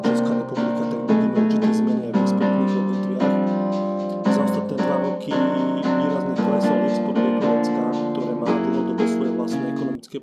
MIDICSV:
0, 0, Header, 1, 4, 480
1, 0, Start_track
1, 0, Tempo, 526778
1, 31, Time_signature, 4, 2, 24, 8
1, 9068, End_track
2, 0, Start_track
2, 0, Title_t, "Nylon-string guitar"
2, 0, Program_c, 0, 24
2, 32, Note_on_c, 0, 48, 52
2, 38, Note_on_c, 0, 51, 58
2, 38, Note_on_c, 0, 58, 56
2, 40, Note_on_c, 0, 62, 57
2, 342, Note_off_c, 0, 58, 0
2, 343, Note_off_c, 0, 51, 0
2, 345, Note_off_c, 0, 62, 0
2, 510, Note_on_c, 0, 51, 52
2, 517, Note_on_c, 0, 58, 54
2, 519, Note_on_c, 0, 62, 61
2, 968, Note_off_c, 0, 48, 0
2, 972, Note_off_c, 0, 51, 0
2, 973, Note_off_c, 0, 58, 0
2, 976, Note_off_c, 0, 62, 0
2, 988, Note_on_c, 0, 47, 59
2, 991, Note_on_c, 0, 57, 58
2, 996, Note_on_c, 0, 63, 53
2, 999, Note_on_c, 0, 68, 65
2, 1132, Note_off_c, 0, 57, 0
2, 1135, Note_off_c, 0, 63, 0
2, 1136, Note_off_c, 0, 68, 0
2, 1233, Note_on_c, 0, 57, 56
2, 1239, Note_on_c, 0, 63, 61
2, 1243, Note_on_c, 0, 68, 65
2, 1435, Note_off_c, 0, 57, 0
2, 1436, Note_off_c, 0, 63, 0
2, 1437, Note_off_c, 0, 68, 0
2, 1470, Note_on_c, 0, 57, 59
2, 1475, Note_on_c, 0, 63, 60
2, 1479, Note_on_c, 0, 68, 62
2, 1780, Note_off_c, 0, 57, 0
2, 1782, Note_off_c, 0, 63, 0
2, 1784, Note_off_c, 0, 68, 0
2, 1926, Note_off_c, 0, 47, 0
2, 1945, Note_on_c, 0, 55, 55
2, 1948, Note_on_c, 0, 46, 53
2, 1955, Note_on_c, 0, 60, 59
2, 1955, Note_on_c, 0, 62, 58
2, 2150, Note_off_c, 0, 55, 0
2, 2153, Note_off_c, 0, 60, 0
2, 2155, Note_off_c, 0, 62, 0
2, 2192, Note_on_c, 0, 55, 60
2, 2195, Note_on_c, 0, 60, 61
2, 2195, Note_on_c, 0, 62, 63
2, 2874, Note_off_c, 0, 55, 0
2, 2874, Note_off_c, 0, 62, 0
2, 2875, Note_off_c, 0, 60, 0
2, 2886, Note_off_c, 0, 46, 0
2, 2915, Note_on_c, 0, 53, 57
2, 2918, Note_on_c, 0, 55, 63
2, 2920, Note_on_c, 0, 60, 56
2, 2924, Note_on_c, 0, 62, 66
2, 3836, Note_off_c, 0, 55, 0
2, 3838, Note_off_c, 0, 60, 0
2, 3838, Note_off_c, 0, 62, 0
2, 3850, Note_off_c, 0, 53, 0
2, 3874, Note_on_c, 0, 44, 55
2, 3878, Note_on_c, 0, 54, 54
2, 3879, Note_on_c, 0, 60, 51
2, 3880, Note_on_c, 0, 62, 66
2, 4183, Note_off_c, 0, 54, 0
2, 4183, Note_off_c, 0, 60, 0
2, 4185, Note_off_c, 0, 62, 0
2, 4358, Note_on_c, 0, 54, 61
2, 4361, Note_on_c, 0, 60, 59
2, 4365, Note_on_c, 0, 62, 59
2, 4664, Note_off_c, 0, 54, 0
2, 4664, Note_off_c, 0, 60, 0
2, 4667, Note_off_c, 0, 62, 0
2, 4810, Note_off_c, 0, 44, 0
2, 4835, Note_on_c, 0, 51, 57
2, 4839, Note_on_c, 0, 54, 62
2, 4843, Note_on_c, 0, 60, 57
2, 4849, Note_on_c, 0, 62, 65
2, 5275, Note_off_c, 0, 54, 0
2, 5279, Note_off_c, 0, 60, 0
2, 5281, Note_off_c, 0, 62, 0
2, 5324, Note_on_c, 0, 54, 59
2, 5328, Note_on_c, 0, 60, 55
2, 5332, Note_on_c, 0, 62, 58
2, 5769, Note_off_c, 0, 51, 0
2, 5778, Note_off_c, 0, 54, 0
2, 5781, Note_off_c, 0, 60, 0
2, 5781, Note_off_c, 0, 62, 0
2, 5806, Note_on_c, 0, 43, 54
2, 5810, Note_on_c, 0, 53, 51
2, 5811, Note_on_c, 0, 58, 53
2, 5817, Note_on_c, 0, 62, 61
2, 6001, Note_off_c, 0, 58, 0
2, 6002, Note_off_c, 0, 53, 0
2, 6005, Note_off_c, 0, 62, 0
2, 6038, Note_on_c, 0, 53, 56
2, 6044, Note_on_c, 0, 58, 54
2, 6046, Note_on_c, 0, 62, 66
2, 6476, Note_off_c, 0, 53, 0
2, 6479, Note_off_c, 0, 58, 0
2, 6479, Note_off_c, 0, 62, 0
2, 6516, Note_on_c, 0, 53, 59
2, 6519, Note_on_c, 0, 58, 62
2, 6523, Note_on_c, 0, 62, 68
2, 6715, Note_off_c, 0, 53, 0
2, 6715, Note_off_c, 0, 58, 0
2, 6718, Note_off_c, 0, 62, 0
2, 6735, Note_off_c, 0, 43, 0
2, 6758, Note_on_c, 0, 50, 59
2, 6763, Note_on_c, 0, 53, 63
2, 6764, Note_on_c, 0, 58, 56
2, 6766, Note_on_c, 0, 62, 62
2, 7677, Note_off_c, 0, 53, 0
2, 7677, Note_off_c, 0, 62, 0
2, 7678, Note_off_c, 0, 58, 0
2, 7690, Note_off_c, 0, 50, 0
2, 7716, Note_on_c, 0, 58, 50
2, 7717, Note_on_c, 0, 54, 53
2, 7719, Note_on_c, 0, 64, 56
2, 7722, Note_on_c, 0, 68, 58
2, 8154, Note_off_c, 0, 58, 0
2, 8156, Note_off_c, 0, 64, 0
2, 8157, Note_off_c, 0, 68, 0
2, 8187, Note_on_c, 0, 58, 53
2, 8194, Note_on_c, 0, 64, 52
2, 8196, Note_on_c, 0, 68, 62
2, 8649, Note_off_c, 0, 54, 0
2, 8673, Note_on_c, 0, 49, 60
2, 9068, Note_off_c, 0, 49, 0
2, 9068, Note_off_c, 0, 58, 0
2, 9068, Note_off_c, 0, 64, 0
2, 9068, Note_off_c, 0, 68, 0
2, 9068, End_track
3, 0, Start_track
3, 0, Title_t, "Upright bass"
3, 0, Program_c, 1, 32
3, 40, Note_on_c, 1, 36, 96
3, 959, Note_off_c, 1, 36, 0
3, 996, Note_on_c, 1, 35, 88
3, 1917, Note_off_c, 1, 35, 0
3, 1957, Note_on_c, 1, 34, 87
3, 2878, Note_off_c, 1, 34, 0
3, 2914, Note_on_c, 1, 41, 89
3, 3837, Note_off_c, 1, 41, 0
3, 3872, Note_on_c, 1, 32, 94
3, 4795, Note_off_c, 1, 32, 0
3, 4835, Note_on_c, 1, 39, 80
3, 5756, Note_off_c, 1, 39, 0
3, 5797, Note_on_c, 1, 31, 95
3, 6717, Note_off_c, 1, 31, 0
3, 6756, Note_on_c, 1, 38, 86
3, 7676, Note_off_c, 1, 38, 0
3, 7711, Note_on_c, 1, 30, 94
3, 8633, Note_off_c, 1, 30, 0
3, 8667, Note_on_c, 1, 37, 84
3, 9068, Note_off_c, 1, 37, 0
3, 9068, End_track
4, 0, Start_track
4, 0, Title_t, "Drums"
4, 30, Note_on_c, 9, 82, 67
4, 37, Note_on_c, 9, 36, 59
4, 39, Note_on_c, 9, 37, 62
4, 39, Note_on_c, 9, 42, 42
4, 121, Note_off_c, 9, 82, 0
4, 128, Note_off_c, 9, 36, 0
4, 130, Note_off_c, 9, 37, 0
4, 130, Note_off_c, 9, 42, 0
4, 274, Note_on_c, 9, 82, 26
4, 281, Note_on_c, 9, 42, 25
4, 365, Note_off_c, 9, 82, 0
4, 372, Note_off_c, 9, 42, 0
4, 501, Note_on_c, 9, 82, 66
4, 517, Note_on_c, 9, 37, 52
4, 517, Note_on_c, 9, 42, 41
4, 592, Note_off_c, 9, 82, 0
4, 608, Note_off_c, 9, 37, 0
4, 608, Note_off_c, 9, 42, 0
4, 748, Note_on_c, 9, 82, 25
4, 756, Note_on_c, 9, 36, 25
4, 757, Note_on_c, 9, 42, 27
4, 839, Note_off_c, 9, 82, 0
4, 847, Note_off_c, 9, 36, 0
4, 848, Note_off_c, 9, 42, 0
4, 988, Note_on_c, 9, 82, 62
4, 997, Note_on_c, 9, 36, 59
4, 997, Note_on_c, 9, 42, 39
4, 1079, Note_off_c, 9, 82, 0
4, 1088, Note_off_c, 9, 36, 0
4, 1089, Note_off_c, 9, 42, 0
4, 1229, Note_on_c, 9, 82, 26
4, 1320, Note_off_c, 9, 82, 0
4, 1474, Note_on_c, 9, 82, 64
4, 1475, Note_on_c, 9, 37, 58
4, 1565, Note_off_c, 9, 82, 0
4, 1566, Note_off_c, 9, 37, 0
4, 1708, Note_on_c, 9, 82, 27
4, 1710, Note_on_c, 9, 42, 28
4, 1714, Note_on_c, 9, 36, 24
4, 1799, Note_off_c, 9, 82, 0
4, 1801, Note_off_c, 9, 42, 0
4, 1805, Note_off_c, 9, 36, 0
4, 1951, Note_on_c, 9, 42, 45
4, 1953, Note_on_c, 9, 82, 68
4, 1954, Note_on_c, 9, 36, 61
4, 2042, Note_off_c, 9, 42, 0
4, 2044, Note_off_c, 9, 82, 0
4, 2045, Note_off_c, 9, 36, 0
4, 2191, Note_on_c, 9, 37, 60
4, 2191, Note_on_c, 9, 42, 27
4, 2202, Note_on_c, 9, 82, 26
4, 2282, Note_off_c, 9, 37, 0
4, 2282, Note_off_c, 9, 42, 0
4, 2293, Note_off_c, 9, 82, 0
4, 2433, Note_on_c, 9, 42, 40
4, 2440, Note_on_c, 9, 82, 71
4, 2524, Note_off_c, 9, 42, 0
4, 2531, Note_off_c, 9, 82, 0
4, 2669, Note_on_c, 9, 82, 28
4, 2676, Note_on_c, 9, 36, 24
4, 2677, Note_on_c, 9, 42, 28
4, 2760, Note_off_c, 9, 82, 0
4, 2767, Note_off_c, 9, 36, 0
4, 2769, Note_off_c, 9, 42, 0
4, 2912, Note_on_c, 9, 82, 65
4, 2917, Note_on_c, 9, 36, 63
4, 2920, Note_on_c, 9, 37, 61
4, 3003, Note_off_c, 9, 82, 0
4, 3008, Note_off_c, 9, 36, 0
4, 3011, Note_off_c, 9, 37, 0
4, 3160, Note_on_c, 9, 82, 26
4, 3161, Note_on_c, 9, 42, 28
4, 3251, Note_off_c, 9, 82, 0
4, 3252, Note_off_c, 9, 42, 0
4, 3391, Note_on_c, 9, 82, 64
4, 3397, Note_on_c, 9, 42, 41
4, 3482, Note_off_c, 9, 82, 0
4, 3488, Note_off_c, 9, 42, 0
4, 3633, Note_on_c, 9, 82, 28
4, 3635, Note_on_c, 9, 36, 24
4, 3638, Note_on_c, 9, 42, 30
4, 3724, Note_off_c, 9, 82, 0
4, 3726, Note_off_c, 9, 36, 0
4, 3729, Note_off_c, 9, 42, 0
4, 3867, Note_on_c, 9, 82, 65
4, 3875, Note_on_c, 9, 36, 61
4, 3876, Note_on_c, 9, 37, 63
4, 3876, Note_on_c, 9, 42, 47
4, 3958, Note_off_c, 9, 82, 0
4, 3966, Note_off_c, 9, 36, 0
4, 3967, Note_off_c, 9, 37, 0
4, 3967, Note_off_c, 9, 42, 0
4, 4117, Note_on_c, 9, 42, 27
4, 4119, Note_on_c, 9, 82, 26
4, 4208, Note_off_c, 9, 42, 0
4, 4210, Note_off_c, 9, 82, 0
4, 4353, Note_on_c, 9, 82, 68
4, 4357, Note_on_c, 9, 37, 52
4, 4357, Note_on_c, 9, 42, 42
4, 4445, Note_off_c, 9, 82, 0
4, 4448, Note_off_c, 9, 37, 0
4, 4448, Note_off_c, 9, 42, 0
4, 4591, Note_on_c, 9, 82, 25
4, 4596, Note_on_c, 9, 36, 23
4, 4598, Note_on_c, 9, 42, 28
4, 4682, Note_off_c, 9, 82, 0
4, 4687, Note_off_c, 9, 36, 0
4, 4690, Note_off_c, 9, 42, 0
4, 4832, Note_on_c, 9, 82, 60
4, 4835, Note_on_c, 9, 36, 56
4, 4836, Note_on_c, 9, 42, 40
4, 4923, Note_off_c, 9, 82, 0
4, 4926, Note_off_c, 9, 36, 0
4, 4927, Note_off_c, 9, 42, 0
4, 5076, Note_on_c, 9, 82, 26
4, 5077, Note_on_c, 9, 42, 26
4, 5168, Note_off_c, 9, 42, 0
4, 5168, Note_off_c, 9, 82, 0
4, 5311, Note_on_c, 9, 82, 68
4, 5313, Note_on_c, 9, 37, 57
4, 5313, Note_on_c, 9, 42, 36
4, 5402, Note_off_c, 9, 82, 0
4, 5404, Note_off_c, 9, 37, 0
4, 5404, Note_off_c, 9, 42, 0
4, 5551, Note_on_c, 9, 82, 26
4, 5553, Note_on_c, 9, 36, 24
4, 5553, Note_on_c, 9, 42, 26
4, 5642, Note_off_c, 9, 82, 0
4, 5644, Note_off_c, 9, 36, 0
4, 5644, Note_off_c, 9, 42, 0
4, 5792, Note_on_c, 9, 42, 39
4, 5795, Note_on_c, 9, 36, 62
4, 5795, Note_on_c, 9, 82, 67
4, 5883, Note_off_c, 9, 42, 0
4, 5886, Note_off_c, 9, 36, 0
4, 5887, Note_off_c, 9, 82, 0
4, 6034, Note_on_c, 9, 37, 60
4, 6034, Note_on_c, 9, 42, 26
4, 6036, Note_on_c, 9, 82, 26
4, 6125, Note_off_c, 9, 37, 0
4, 6125, Note_off_c, 9, 42, 0
4, 6127, Note_off_c, 9, 82, 0
4, 6271, Note_on_c, 9, 82, 72
4, 6275, Note_on_c, 9, 42, 37
4, 6362, Note_off_c, 9, 82, 0
4, 6366, Note_off_c, 9, 42, 0
4, 6514, Note_on_c, 9, 36, 23
4, 6519, Note_on_c, 9, 42, 27
4, 6519, Note_on_c, 9, 82, 26
4, 6606, Note_off_c, 9, 36, 0
4, 6610, Note_off_c, 9, 42, 0
4, 6610, Note_off_c, 9, 82, 0
4, 6751, Note_on_c, 9, 82, 65
4, 6753, Note_on_c, 9, 37, 58
4, 6753, Note_on_c, 9, 42, 43
4, 6754, Note_on_c, 9, 36, 57
4, 6842, Note_off_c, 9, 82, 0
4, 6844, Note_off_c, 9, 37, 0
4, 6844, Note_off_c, 9, 42, 0
4, 6845, Note_off_c, 9, 36, 0
4, 6991, Note_on_c, 9, 82, 25
4, 6995, Note_on_c, 9, 42, 28
4, 7082, Note_off_c, 9, 82, 0
4, 7086, Note_off_c, 9, 42, 0
4, 7226, Note_on_c, 9, 82, 66
4, 7233, Note_on_c, 9, 42, 42
4, 7317, Note_off_c, 9, 82, 0
4, 7324, Note_off_c, 9, 42, 0
4, 7471, Note_on_c, 9, 36, 25
4, 7471, Note_on_c, 9, 82, 26
4, 7473, Note_on_c, 9, 42, 31
4, 7562, Note_off_c, 9, 36, 0
4, 7562, Note_off_c, 9, 82, 0
4, 7564, Note_off_c, 9, 42, 0
4, 7706, Note_on_c, 9, 82, 66
4, 7710, Note_on_c, 9, 36, 60
4, 7712, Note_on_c, 9, 37, 64
4, 7797, Note_off_c, 9, 82, 0
4, 7801, Note_off_c, 9, 36, 0
4, 7803, Note_off_c, 9, 37, 0
4, 7950, Note_on_c, 9, 42, 29
4, 7953, Note_on_c, 9, 82, 26
4, 8041, Note_off_c, 9, 42, 0
4, 8044, Note_off_c, 9, 82, 0
4, 8184, Note_on_c, 9, 37, 57
4, 8184, Note_on_c, 9, 42, 43
4, 8184, Note_on_c, 9, 82, 68
4, 8276, Note_off_c, 9, 37, 0
4, 8276, Note_off_c, 9, 42, 0
4, 8276, Note_off_c, 9, 82, 0
4, 8425, Note_on_c, 9, 36, 22
4, 8425, Note_on_c, 9, 42, 27
4, 8426, Note_on_c, 9, 82, 27
4, 8516, Note_off_c, 9, 36, 0
4, 8516, Note_off_c, 9, 42, 0
4, 8517, Note_off_c, 9, 82, 0
4, 8655, Note_on_c, 9, 82, 62
4, 8662, Note_on_c, 9, 42, 43
4, 8665, Note_on_c, 9, 36, 59
4, 8747, Note_off_c, 9, 82, 0
4, 8753, Note_off_c, 9, 42, 0
4, 8756, Note_off_c, 9, 36, 0
4, 8897, Note_on_c, 9, 82, 24
4, 8908, Note_on_c, 9, 42, 27
4, 8988, Note_off_c, 9, 82, 0
4, 9000, Note_off_c, 9, 42, 0
4, 9068, End_track
0, 0, End_of_file